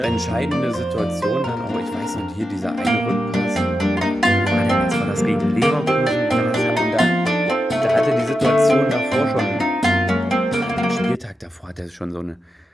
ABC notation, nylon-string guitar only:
X:1
M:6/8
L:1/8
Q:3/8=86
K:Bb
V:1 name="Nylon-string guitar"
F,, [F,B,E] [F,B,E] F,, [F,A,E] [F,A,E] | B,, [B,CD] [B,CD] F,, [B,CD] [B,CD] | B,, [G,B,D] [G,B,D] F,, [G,B,D] [G,B,D] | G,, [F,G,B,] [F,G,B,] D, [F,G,B,] [F,G,B,] |
E, [EFG] [EFG] B,, [EFG] [EFG] | F, [EFA] [EFA] C, [EFA] [EFA] | D, [CDF] [CDF] A,, [CDF] [CDF] | _G,, [_G,_A,B,] [G,A,B,] _D, [G,A,B,] [G,A,B,] |]